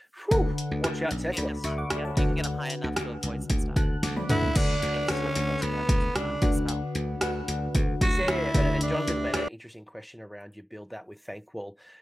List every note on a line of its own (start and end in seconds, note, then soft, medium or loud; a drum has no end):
0.31 0.50 D2 medium
0.31 1.07 D3 medium
0.31 1.26 D4 medium
0.31 1.26 A4 medium
0.31 1.26 B4 medium
0.31 1.27 F#5 medium
0.31 kick loud
0.31 closed hi-hat medium
0.58 closed hi-hat medium
0.71 0.81 D2 medium
0.84 1.04 D2 medium
0.84 cross-stick loud
0.84 closed hi-hat medium
1.11 1.30 B1 medium
1.11 closed hi-hat medium
1.37 1.57 D2 medium
1.37 1.63 D5 soft
1.37 1.63 B5 medium
1.37 closed hi-hat medium
1.64 1.83 D2 medium
1.64 1.77 E5 medium
1.64 1.77 C#6 medium
1.64 closed hi-hat medium
1.78 1.90 F#5 medium
1.78 1.90 D6 medium
1.90 2.10 D2 medium
1.90 2.04 D5 medium
1.90 2.04 B5 medium
1.90 cross-stick loud
1.90 closed hi-hat medium
2.05 2.30 C#5 soft
2.05 2.30 A5 medium
2.17 2.55 D2 medium
2.17 2.93 D3 medium
2.17 3.12 D4 medium
2.17 3.12 F#4 medium
2.17 3.12 B4 medium
2.17 3.13 F#5 medium
2.17 kick loud
2.17 closed hi-hat medium
2.44 closed hi-hat medium
2.70 closed hi-hat medium
2.84 2.93 D2 medium
2.96 3.16 D2 medium
2.96 cross-stick loud
2.96 closed hi-hat medium
3.23 3.42 C#2 medium
3.23 closed hi-hat medium
3.50 3.69 D2 medium
3.50 kick medium
3.50 closed hi-hat medium
3.76 3.95 D2 medium
3.76 4.02 A5 soft
3.76 4.02 F#6 medium
3.76 kick medium
3.76 closed hi-hat medium
4.03 4.22 D2 medium
4.03 4.16 F#5 soft
4.03 4.16 D6 medium
4.03 snare soft
4.03 closed hi-hat medium
4.16 4.42 D5 soft
4.16 4.42 B5 medium
4.16 high tom medium
4.29 4.49 D2 medium
4.29 4.53 D4 medium
4.29 4.58 E4 medium
4.29 4.53 A4 medium
4.29 4.53 B4 medium
4.29 4.53 F#5 medium
4.29 closed hi-hat medium
4.29 mid tom medium
4.42 floor tom medium
4.56 4.75 D2 medium
4.56 5.08 D3 medium
4.56 5.03 D4 medium
4.56 5.11 D4 medium
4.56 5.04 A4 medium
4.56 5.04 B4 medium
4.56 5.04 F#5 medium
4.56 kick loud
4.56 closed hi-hat medium
4.56 crash medium
4.82 5.02 D2 medium
4.82 closed hi-hat medium
5.08 5.29 D2 medium
5.08 6.04 D3 medium
5.08 5.64 C#4 medium
5.08 6.04 A4 medium
5.08 6.04 B4 medium
5.08 6.04 F#5 medium
5.08 cross-stick loud
5.08 closed hi-hat medium
5.35 5.55 D2 medium
5.35 closed hi-hat medium
5.62 5.82 D2 medium
5.62 6.17 B3 medium
5.62 closed hi-hat medium
5.89 6.08 D2 medium
5.89 kick medium
5.89 closed hi-hat medium
6.16 6.35 C#2 medium
6.16 6.56 D4 medium
6.16 cross-stick loud
6.16 closed hi-hat medium
6.42 6.80 D2 medium
6.42 7.18 D3 medium
6.42 7.13 D4 medium
6.42 7.13 F#4 medium
6.42 7.14 B4 medium
6.42 7.14 F#5 medium
6.42 kick loud
6.42 closed hi-hat medium
6.68 closed hi-hat medium
6.95 7.14 D2 medium
6.95 closed hi-hat medium
7.21 7.41 D2 medium
7.21 8.16 D4 medium
7.21 8.17 F#4 medium
7.21 8.17 B4 medium
7.21 8.17 F#5 medium
7.21 cross-stick loud
7.21 closed hi-hat medium
7.48 7.67 D2 medium
7.48 closed hi-hat medium
7.75 7.94 D2 medium
7.75 kick medium
7.75 closed hi-hat medium
8.01 8.20 D2 medium
8.01 8.31 F#4 medium
8.01 kick medium
8.01 closed hi-hat medium
8.28 8.47 D2 medium
8.28 8.82 E4 medium
8.28 cross-stick loud
8.28 closed hi-hat medium
8.54 8.93 D2 medium
8.54 9.30 D3 medium
8.54 9.25 D4 medium
8.54 9.26 G4 medium
8.54 9.26 B4 medium
8.54 9.26 E5 medium
8.54 kick loud
8.54 closed hi-hat medium
8.81 9.31 D4 medium
8.81 closed hi-hat medium
9.08 9.27 D2 medium
9.08 closed hi-hat medium
9.34 9.48 D2 medium
9.34 9.48 D4 medium
9.34 9.48 G4 medium
9.34 9.48 B4 medium
9.34 9.48 E5 medium
9.34 cross-stick loud
9.34 closed hi-hat medium